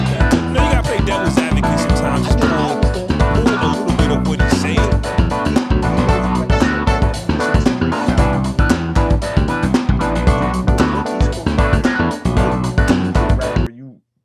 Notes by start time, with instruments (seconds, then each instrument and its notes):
Already playing: slap bass C2
0.05 tine electric piano C3 G3, muted clean electric guitar stroke, closed hi-hat
0.20 clean electric guitar G3 D4 E4 B4, tine electric piano B3 D4 E4, kick, closed hi-hat
0.31 slap bass E2, muted clean electric guitar stroke, snare, clap
0.57 clean electric guitar G3 D4 E4 B4, tine electric piano B3 D4 E4, kick, clap, open hi-hat
0.72 muted clean electric guitar stroke, kick, closed hi-hat
0.84 clean electric guitar G3 D4 E4 B4, tine electric piano D4 E4, closed hi-hat
0.98 slap bass D2, tine electric piano C3 G3, muted clean electric guitar stroke, kick, snare, closed hi-hat
1.10 clean electric guitar G3 D4 E4 B4, tine electric piano B3 D4 E4, closed hi-hat
1.25 slap bass C2, muted clean electric guitar stroke, closed hi-hat
1.37 tine electric piano D4 E4, muted clean electric guitar stroke, snare, clap
1.51 slap bass C2, tine electric piano C3 G3, muted clean electric guitar stroke, kick, closed hi-hat
1.63 slap bass A1, clean electric guitar G3 D4 E4 B4, tine electric piano B3 D4 E4, closed hi-hat
1.77 slap bass A#1, clean electric guitar G3 D4 E4 B4, closed hi-hat
1.89 slap bass B1, tine electric piano A3 B3 D4, muted clean electric guitar stroke, kick, closed hi-hat
2.04 clean electric guitar A3 D4 F#4 B4
2.15 tine electric piano B2 F#3, muted clean electric guitar stroke, closed hi-hat
2.30 tine electric piano A3 B3 D4, muted clean electric guitar stroke, kick, closed hi-hat
2.42 slap bass D2, clean electric guitar A3 D4 F#4 B4, snare, clap
2.57 closed hi-hat
2.68 tine electric piano A3 B3 D4, closed hi-hat
2.82 clean electric guitar A3 D4 F#4 B4, kick, closed hi-hat
2.94 muted clean electric guitar stroke, closed hi-hat
3.08 slap bass D2, snare, closed hi-hat
3.19 tine electric piano A3 B3 D4, clean electric guitar A3 D4 F#4 B4, kick, closed hi-hat
3.35 slap bass D2, muted clean electric guitar stroke, kick, closed hi-hat
3.46 tine electric piano B2 F#3, clean electric guitar A3 D4 F#4 B4, muted slap bass stroke, snare, clap
3.61 slap bass E2, closed hi-hat
3.73 tine electric piano A3 B3 D4, muted clean electric guitar stroke, closed hi-hat
3.88 slap bass A#1, tine electric piano B3 D4, muted clean electric guitar stroke, snare, closed hi-hat
3.98 slap bass B1, tine electric piano A3 B3 D4, clean electric guitar A3 D4 F#4 B4, kick, closed hi-hat
4.13 muted clean electric guitar stroke
4.25 tine electric piano B2 F#3, muted clean electric guitar stroke, closed hi-hat
4.39 tine electric piano A3 B3 D4, clean electric guitar A3 D4 F#4 B4, kick, closed hi-hat
4.51 slap bass F#2, snare, clap
4.77 clean electric guitar A3 D4 F#4 B4, tine electric piano A3 B3 D4, kick, clap, closed hi-hat
4.91 muted clean electric guitar stroke, kick, closed hi-hat
5.03 clean electric guitar A3 D4 F#4 B4, tine electric piano B3 D4, closed hi-hat
5.18 slap bass E2, tine electric piano B2 F#3, muted clean electric guitar stroke, kick, snare, closed hi-hat
5.30 tine electric piano A3 B3 D4, clean electric guitar A3 D4 F#4 B4, closed hi-hat
5.45 slap bass D2, muted clean electric guitar stroke, closed hi-hat
5.56 tine electric piano B3 D4, muted clean electric guitar stroke, snare, clap
5.70 slap bass D2, tine electric piano B2 F#3, muted clean electric guitar stroke, kick
5.82 slap bass A1, clean electric guitar A3 D4 F#4 B4, tine electric piano A3 B3 D4, closed hi-hat
5.97 slap bass A#1, clean electric guitar A3 D4 F#4 B4, snare, closed hi-hat
6.08 slap bass B1, horn section F#3 D4 A4, tine electric piano A3 B3 D4, muted clean electric guitar stroke, kick, closed hi-hat
6.24 clean electric guitar A3 D4 F#4 B4, closed hi-hat
6.34 tine electric piano B2 F#3, muted clean electric guitar stroke, closed hi-hat
6.50 horn section F#3 D4 A4, tine electric piano A3 B3 D4, muted clean electric guitar stroke, kick, closed hi-hat
6.61 slap bass D2, clean electric guitar A3 D4 F#4 B4, snare, clap
6.86 horn section F#3 D4 A4, tine electric piano A3 B3 D4, muted clean electric guitar stroke, kick, closed hi-hat
7.02 clean electric guitar A3 D4 F#4 B4, kick, closed hi-hat
7.13 muted clean electric guitar stroke, closed hi-hat
7.29 slap bass D2, snare
7.39 clean electric guitar A3 D4 F#4 B4, tine electric piano A3 B3 D4, closed hi-hat
7.54 slap bass D2, muted clean electric guitar stroke, kick, closed hi-hat
7.66 tine electric piano B2 F#3, muted clean electric guitar stroke, muted slap bass stroke, snare, clap
7.81 slap bass E2, muted clean electric guitar stroke
7.92 clean electric guitar A3 D4 F#4 B4, tine electric piano A3 B3 D4, open hi-hat
8.06 slap bass B1, tine electric piano B3 D4, muted clean electric guitar stroke, snare, closed hi-hat
8.18 slap bass C2, tine electric piano E3 B3 D4, clean electric guitar G3 D4 E4 B4, kick, closed hi-hat
8.33 muted clean electric guitar stroke, closed hi-hat
8.44 tine electric piano C3, muted clean electric guitar stroke, closed hi-hat
8.59 tine electric piano E3 B3 D4, clean electric guitar G3 D4 E4 B4, kick, closed hi-hat
8.70 slap bass E2, muted clean electric guitar stroke, snare, clap
8.96 tine electric piano E3 B3 D4, clean electric guitar G3 D4 E4 B4, kick, clap, closed hi-hat
9.10 muted clean electric guitar stroke, kick, closed hi-hat
9.22 clean electric guitar G3 D4 E4 B4, tine electric piano B3 D4, closed hi-hat
9.36 slap bass D2, tine electric piano C3, muted clean electric guitar stroke, kick, snare, closed hi-hat
9.48 tine electric piano E3 B3 D4, clean electric guitar G3 D4 E4 B4, closed hi-hat
9.63 slap bass C2, muted clean electric guitar stroke, closed hi-hat
9.74 tine electric piano B3 D4, muted clean electric guitar stroke, snare, clap
9.89 slap bass C2, tine electric piano C3, muted clean electric guitar stroke, kick
9.99 slap bass A1, tine electric piano E3 B3 D4, clean electric guitar G3 D4 E4 B4, closed hi-hat
10.15 slap bass A#1, clean electric guitar G3 D4 E4 B4, closed hi-hat
10.27 slap bass B1, tine electric piano A3 B3 D4, kick, closed hi-hat
10.41 clean electric guitar A3 D4 F#4 B4, closed hi-hat
10.52 tine electric piano B2 F#3, muted clean electric guitar stroke, closed hi-hat
10.67 tine electric piano A3 B3 D4, muted clean electric guitar stroke, kick, closed hi-hat
10.79 slap bass D2, clean electric guitar A3 D4 F#4 B4, snare, clap
10.95 closed hi-hat
11.05 tine electric piano A3 B3 D4, muted clean electric guitar stroke, closed hi-hat
11.20 clean electric guitar A3 D4 F#4 B4, kick, closed hi-hat
11.32 muted clean electric guitar stroke, closed hi-hat
11.46 slap bass D2, snare, closed hi-hat
11.58 tine electric piano A3 B3 D4, clean electric guitar A3 D4 F#4 B4, kick, closed hi-hat
11.73 slap bass D2, muted clean electric guitar stroke, kick, closed hi-hat
11.84 clean electric guitar A3 D4 F#4 B4, muted slap bass stroke, snare, clap
11.99 slap bass E2, tine electric piano A3 B3 D4
12.11 muted clean electric guitar stroke, closed hi-hat
12.25 slap bass A#1, tine electric piano B2 F#3, muted clean electric guitar stroke, closed hi-hat
12.36 slap bass B1, tine electric piano A3 B3 D4, clean electric guitar A3 D4 F#4 B4, kick, closed hi-hat
12.51 muted clean electric guitar stroke, closed hi-hat
12.63 tine electric piano B2 F#3, muted clean electric guitar stroke, closed hi-hat
12.77 tine electric piano A3 B3 D4, clean electric guitar A3 D4 F#4 B4, kick, closed hi-hat
12.88 slap bass F#2, snare, clap
13.04 closed hi-hat
13.15 tine electric piano A3 B3 D4, clean electric guitar A3 D4 F#4 B4, kick, clap, closed hi-hat
13.29 muted clean electric guitar stroke, kick, closed hi-hat
13.41 clean electric guitar A3 D4 F#4 B4, tine electric piano B3 D4, closed hi-hat
13.56 slap bass E2, tine electric piano B2 F#3, muted clean electric guitar stroke, kick, snare